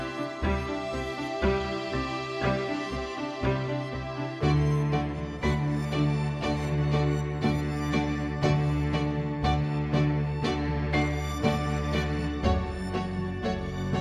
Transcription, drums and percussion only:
0.43 taiko
1.43 taiko
4.43 taiko
4.93 taiko mid
5.17 taiko mid
5.43 taiko
5.93 taiko mid
6.67 taiko mid
7.93 taiko mid
8.18 taiko mid
8.43 taiko
8.93 taiko mid
9.17 taiko mid
9.43 taiko
9.93 taiko mid
10.68 taiko mid
11.93 taiko mid
12.18 taiko mid
12.44 taiko
12.93 taiko mid
13.18 taiko mid
13.43 taiko
13.92 taiko mid

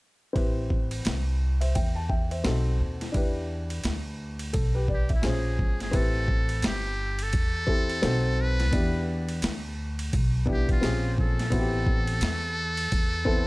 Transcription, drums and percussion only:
0.36 kick, ride
0.70 kick
0.91 ride
1.05 snare, hi-hat pedal, ride
1.61 ride
1.75 kick, ride
2.10 kick
2.31 ride
2.45 snare, hi-hat pedal, ride
3.01 snare, ride
3.14 kick, ride
3.70 ride
3.84 snare, hi-hat pedal, ride
4.39 ride
4.54 kick, ride
4.88 kick
5.09 kick, ride
5.23 snare, hi-hat pedal, ride
5.59 kick
5.80 snare, ride
5.93 kick, ride
6.28 kick
6.49 ride
6.62 snare, hi-hat pedal, ride
7.19 ride
7.33 kick, ride
7.68 kick
7.90 ride
8.03 snare, hi-hat pedal, ride
8.60 snare, ride
8.73 kick, ride
9.29 ride
9.42 snare, hi-hat pedal, ride
9.99 ride
10.13 kick, ride
10.47 kick
10.69 kick, ride
10.83 snare, hi-hat pedal, ride
11.18 kick
11.39 snare, ride
11.52 kick, ride
11.87 kick
12.07 ride
12.21 snare, hi-hat pedal, ride
12.77 ride
12.92 kick, ride
13.26 kick

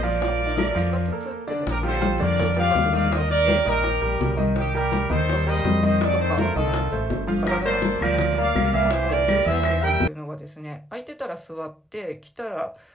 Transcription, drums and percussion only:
0.04 high bongo, high conga
0.22 high bongo, high conga
0.40 high bongo, high conga
0.57 high bongo, high conga, claves
0.76 high bongo, high conga
1.67 high bongo, high conga
1.85 high bongo, high conga
2.02 high bongo, high conga
2.21 high bongo, high conga, low conga
2.40 high bongo, high conga, low conga
2.57 high conga
2.76 high bongo, low bongo, high conga
2.94 high bongo, high conga
3.12 high bongo
3.30 high bongo, high conga
3.48 high bongo, high conga
3.66 high bongo, high conga
3.84 high bongo, high conga
4.02 high conga
4.20 high bongo, low bongo, high conga
4.38 high bongo, high conga
4.56 high bongo
4.74 high bongo
4.92 high bongo, high conga
5.10 high bongo, high conga, low conga
5.28 high bongo, high conga
5.47 high conga
5.65 high bongo, low bongo, high conga
5.83 high bongo, high conga
6.01 high bongo
6.19 high bongo, high conga
6.38 high bongo, high conga
6.56 high bongo, high conga
6.74 high bongo, high conga
6.93 high conga
7.10 high bongo, low bongo, high conga
7.28 high bongo, high conga
7.47 high bongo, high conga, claves
7.64 high bongo, high conga
7.82 high bongo, high conga
8.00 high bongo, high conga, low conga, claves
8.19 high bongo, high conga, low conga
8.37 high conga
8.55 high bongo, low bongo, high conga, claves
8.73 high bongo, high conga
8.91 high bongo
9.10 high bongo, high conga
9.28 high bongo, high conga, claves
9.46 high bongo, high conga
9.63 high bongo, high conga, claves
9.83 high conga
10.00 high bongo, low bongo, high conga

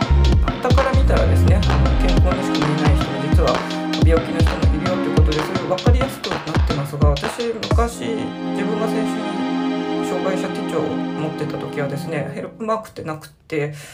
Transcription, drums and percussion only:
0.01 cross-stick, closed hi-hat
0.24 closed hi-hat
0.32 kick
0.48 cross-stick
0.70 kick, closed hi-hat
0.79 clap
0.93 kick, closed hi-hat
1.17 cross-stick, closed hi-hat
1.48 kick
1.63 closed hi-hat
1.71 clap
1.86 cross-stick, closed hi-hat
2.08 closed hi-hat
2.17 kick
2.31 cross-stick
2.55 closed hi-hat
2.63 clap
2.78 closed hi-hat
2.86 kick, clap
3.01 cross-stick, closed hi-hat
3.32 kick
3.47 closed hi-hat
3.56 clap
3.70 closed hi-hat
3.93 closed hi-hat
4.02 kick
4.17 cross-stick
4.40 kick, closed hi-hat
4.48 clap
4.62 kick, closed hi-hat
4.86 cross-stick, closed hi-hat
5.17 kick
5.32 closed hi-hat
5.40 clap
5.55 cross-stick, closed hi-hat
5.78 closed hi-hat
5.86 kick
6.01 cross-stick
6.24 closed hi-hat
6.32 clap
6.47 closed hi-hat
6.56 kick, clap
6.70 cross-stick, closed hi-hat
7.02 kick
7.17 closed hi-hat
7.25 clap
7.40 closed hi-hat
7.63 closed hi-hat
7.71 kick, snare, open hi-hat

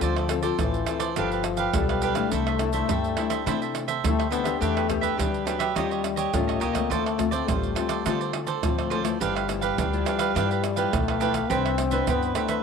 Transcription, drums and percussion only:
0.01 pandeiro, maracas, surdo
0.16 pandeiro, tamborim, maracas
0.29 pandeiro, tamborim, maracas
0.43 pandeiro, maracas
0.59 pandeiro, tamborim, maracas, surdo
0.74 pandeiro, maracas
0.87 pandeiro, tamborim, maracas
1.00 pandeiro, tamborim, maracas
1.16 pandeiro, tamborim, maracas, surdo
1.32 pandeiro, maracas
1.44 pandeiro, tamborim, maracas
1.57 pandeiro, maracas
1.74 pandeiro, tamborim, maracas, surdo
1.89 pandeiro, tamborim, maracas
2.02 pandeiro, maracas
2.15 pandeiro, tamborim, maracas
2.31 pandeiro, maracas, surdo
2.47 pandeiro, tamborim, maracas
2.59 pandeiro, tamborim, maracas
2.73 pandeiro, maracas
2.89 pandeiro, tamborim, maracas, surdo
3.04 pandeiro, maracas
3.17 pandeiro, tamborim
3.30 pandeiro, tamborim, maracas
3.47 pandeiro, tamborim, maracas, surdo
3.62 pandeiro, maracas
3.75 pandeiro, tamborim, maracas
3.88 pandeiro, maracas
4.04 pandeiro, tamborim, maracas, surdo
4.20 pandeiro, tamborim, maracas
4.32 pandeiro, maracas
4.45 pandeiro, tamborim, maracas
4.62 pandeiro, maracas, surdo
4.77 pandeiro, tamborim, maracas
4.90 pandeiro, tamborim, maracas, surdo
5.03 pandeiro, maracas
5.19 pandeiro, tamborim, maracas, surdo
5.34 pandeiro, maracas
5.47 pandeiro, tamborim, maracas
5.60 pandeiro, tamborim, maracas
5.76 pandeiro, tamborim, maracas, surdo
5.91 pandeiro, maracas
6.04 pandeiro, tamborim, maracas
6.17 pandeiro, maracas
6.34 pandeiro, tamborim, maracas, surdo
6.49 pandeiro, tamborim, maracas
6.61 pandeiro, maracas
6.75 pandeiro, tamborim, maracas
6.91 pandeiro, maracas, surdo
7.06 pandeiro, tamborim, maracas
7.19 pandeiro, tamborim, maracas, surdo
7.32 pandeiro, maracas
7.48 pandeiro, tamborim, maracas, surdo
7.63 pandeiro, maracas
7.76 pandeiro, tamborim, maracas
7.89 pandeiro, tamborim, maracas
8.06 pandeiro, tamborim, maracas, surdo
8.21 pandeiro, maracas
8.33 pandeiro, tamborim
8.47 pandeiro, maracas
8.63 pandeiro, tamborim, maracas, surdo
8.79 pandeiro, tamborim, maracas
8.91 pandeiro
9.05 pandeiro, tamborim, maracas
9.21 pandeiro, maracas, surdo
9.36 pandeiro, tamborim, maracas
9.49 pandeiro, tamborim, maracas
9.62 pandeiro, maracas
9.78 pandeiro, tamborim, maracas, surdo
9.93 pandeiro, maracas
10.06 pandeiro, tamborim, maracas
10.19 pandeiro, tamborim, maracas
10.36 pandeiro, tamborim, maracas, surdo
10.51 pandeiro, maracas
10.64 pandeiro, tamborim, maracas
10.77 pandeiro, maracas
10.93 pandeiro, tamborim, maracas, surdo
11.08 pandeiro, tamborim, maracas
11.21 pandeiro, maracas
11.34 pandeiro, tamborim, maracas
11.50 pandeiro, maracas, surdo
11.66 pandeiro, tamborim, maracas
11.78 pandeiro, tamborim, maracas
11.91 pandeiro, maracas
12.07 pandeiro, tamborim, maracas, surdo
12.23 pandeiro, maracas
12.35 pandeiro, tamborim, maracas
12.48 pandeiro, tamborim, maracas

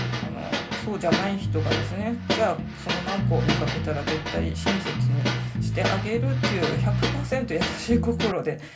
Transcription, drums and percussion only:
0.12 snare
0.23 brush sweep
0.52 snare, hi-hat pedal
0.71 snare
0.82 brush sweep
1.12 snare, hi-hat pedal
1.41 brush sweep
1.71 snare, hi-hat pedal
2.00 brush sweep
2.30 snare, hi-hat pedal
2.59 brush sweep
2.89 snare, hi-hat pedal
3.07 snare
3.19 brush sweep
3.48 snare, hi-hat pedal
3.66 snare
3.77 brush sweep
4.07 snare, hi-hat pedal
4.26 snare
4.37 brush sweep
4.66 snare, hi-hat pedal
4.85 snare
4.96 brush sweep
5.25 snare, hi-hat pedal
5.55 brush sweep
5.84 snare, hi-hat pedal
6.14 brush sweep
6.43 snare, hi-hat pedal
6.62 snare
6.73 brush sweep
7.02 snare, hi-hat pedal
7.31 brush sweep
7.61 snare, hi-hat pedal
7.91 brush sweep
8.20 snare, hi-hat pedal

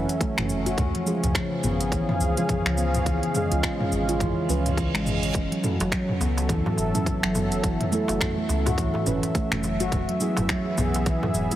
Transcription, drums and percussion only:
0.09 closed hi-hat, shaker
0.21 kick, closed hi-hat, shaker
0.38 finger snap, mid tom
0.49 shaker
0.66 closed hi-hat, shaker
0.78 kick, closed hi-hat, mid tom, shaker
0.95 closed hi-hat
1.07 shaker
1.24 closed hi-hat, mid tom, shaker
1.35 finger snap, kick, closed hi-hat, shaker
1.64 mid tom, shaker
1.81 closed hi-hat, shaker
1.92 kick, closed hi-hat, shaker
2.09 mid tom
2.21 shaker
2.37 closed hi-hat, shaker
2.49 kick, closed hi-hat, mid tom, shaker
2.66 finger snap
2.78 shaker
2.94 closed hi-hat, mid tom, shaker
3.06 kick, closed hi-hat, shaker
3.23 closed hi-hat
3.35 mid tom, shaker
3.52 closed hi-hat, shaker
3.63 finger snap, kick, closed hi-hat, shaker
3.80 mid tom
3.92 shaker
4.09 closed hi-hat, shaker
4.20 kick, closed hi-hat, mid tom, shaker
4.49 shaker
4.66 closed hi-hat, mid tom, shaker
4.77 kick, closed hi-hat, shaker
4.95 finger snap, closed hi-hat
5.06 mid tom, shaker
5.23 closed hi-hat, shaker
5.35 kick, closed hi-hat, shaker
5.52 closed hi-hat
5.64 mid tom, shaker
5.80 closed hi-hat, darbuka tek, shaker
5.92 finger snap, kick, closed hi-hat, shaker
6.09 mid tom
6.21 darbuka tek, shaker
6.38 closed hi-hat, darbuka tek, shaker
6.49 kick, closed hi-hat, mid tom, shaker
6.66 darbuka tek, darbuka dum
6.78 darbuka tek, shaker
6.95 closed hi-hat, mid tom, shaker
7.06 kick, closed hi-hat, shaker
7.23 finger snap
7.35 mid tom, darbuka ka, shaker
7.52 closed hi-hat, shaker
7.64 kick, closed hi-hat, shaker
7.81 closed hi-hat, mid tom
7.93 shaker
8.08 closed hi-hat, darbuka tek, shaker
8.21 finger snap, kick, closed hi-hat, mid tom, shaker
8.49 darbuka tek, shaker
8.66 closed hi-hat, mid tom, darbuka ka, darbuka tek, darbuka dum, shaker
8.78 kick, closed hi-hat, shaker
8.94 darbuka tek, darbuka dum
9.06 mid tom, shaker
9.23 closed hi-hat, darbuka ka, shaker
9.35 kick, closed hi-hat, shaker
9.52 finger snap, mid tom
9.63 darbuka ka, shaker
9.80 closed hi-hat, darbuka ka, shaker
9.92 kick, closed hi-hat, mid tom, shaker
10.09 closed hi-hat
10.20 shaker
10.37 closed hi-hat, mid tom, darbuka tek, shaker
10.49 finger snap, kick, closed hi-hat, shaker
10.78 mid tom, darbuka tek, shaker
10.94 closed hi-hat, darbuka tek, shaker
11.06 kick, closed hi-hat, shaker
11.23 mid tom, darbuka tek, darbuka dum
11.34 darbuka tek, shaker
11.51 closed hi-hat, shaker

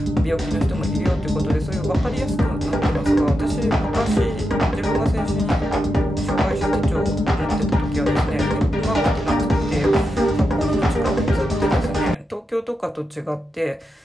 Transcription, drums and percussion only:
0.06 closed hi-hat
0.17 kick, closed hi-hat
0.39 snare, closed hi-hat, open hi-hat
0.51 closed hi-hat
0.61 kick, closed hi-hat
0.73 snare
0.83 closed hi-hat, open hi-hat
0.95 closed hi-hat
1.06 kick, snare, closed hi-hat
1.28 closed hi-hat, open hi-hat
1.40 closed hi-hat
1.50 kick, closed hi-hat
1.62 closed hi-hat
1.72 closed hi-hat, open hi-hat
1.84 closed hi-hat
1.94 kick, snare, closed hi-hat
2.06 snare
2.17 closed hi-hat, open hi-hat
2.28 closed hi-hat
2.39 kick, closed hi-hat
2.61 snare, closed hi-hat, open hi-hat
2.73 cross-stick, closed hi-hat
2.83 kick, snare, clap, closed hi-hat
2.95 cross-stick, snare
3.06 closed hi-hat, open hi-hat
3.17 cross-stick, closed hi-hat
3.28 kick, closed hi-hat
3.50 closed hi-hat, open hi-hat
3.62 closed hi-hat
3.72 kick, snare, clap, closed hi-hat
3.95 snare, clap, closed hi-hat, open hi-hat
4.00 snare, closed hi-hat
4.06 snare, closed hi-hat
4.11 snare, closed hi-hat
4.17 kick, closed hi-hat
4.28 snare
4.39 closed hi-hat, open hi-hat
4.51 cross-stick, closed hi-hat
4.61 kick, snare, clap, closed hi-hat
4.73 cross-stick
4.83 closed hi-hat, open hi-hat
4.95 cross-stick, closed hi-hat
5.06 kick, closed hi-hat
5.17 closed hi-hat
5.28 closed hi-hat, open hi-hat
5.40 closed hi-hat
5.50 kick, snare, clap, closed hi-hat
5.62 snare
5.72 clap, closed hi-hat, open hi-hat
5.84 closed hi-hat
5.95 kick, closed hi-hat
6.17 snare, closed hi-hat, open hi-hat
6.28 cross-stick, closed hi-hat
6.39 kick, snare, clap, closed hi-hat
6.51 cross-stick, snare
6.61 closed hi-hat, open hi-hat
6.73 cross-stick, closed hi-hat
6.83 kick, closed hi-hat
7.06 closed hi-hat, open hi-hat
7.17 closed hi-hat
7.28 kick, snare, clap, closed hi-hat
7.50 clap, closed hi-hat, open hi-hat
7.62 closed hi-hat
7.72 kick, closed hi-hat
7.84 snare
7.94 closed hi-hat, open hi-hat
8.06 cross-stick, closed hi-hat
8.17 kick, snare, clap, closed hi-hat
8.28 cross-stick
8.39 closed hi-hat, open hi-hat
8.51 cross-stick, closed hi-hat
8.61 kick, closed hi-hat
8.73 closed hi-hat
8.83 snare, closed hi-hat, open hi-hat
8.95 snare, closed hi-hat
9.06 kick, snare, clap, closed hi-hat
9.17 snare, closed hi-hat
9.28 clap, closed hi-hat, open hi-hat
9.40 closed hi-hat
9.50 kick, closed hi-hat, crash
9.62 closed hi-hat
9.72 snare, closed hi-hat, open hi-hat, ride
9.84 cross-stick, closed hi-hat
9.94 kick, snare, clap, closed hi-hat
10.06 snare, closed hi-hat
10.17 closed hi-hat, open hi-hat, ride
10.28 closed hi-hat
10.39 kick, closed hi-hat
10.51 cross-stick, closed hi-hat
10.61 closed hi-hat, open hi-hat, ride
10.73 closed hi-hat
10.83 kick, snare, clap, closed hi-hat
10.95 closed hi-hat
11.06 clap, closed hi-hat, open hi-hat, ride
11.17 cross-stick, closed hi-hat
11.28 kick, closed hi-hat
11.39 snare, closed hi-hat
11.50 closed hi-hat, open hi-hat, ride
11.62 closed hi-hat
11.72 kick, snare, clap, closed hi-hat
11.84 cross-stick, closed hi-hat
11.94 closed hi-hat, open hi-hat, ride
12.06 closed hi-hat

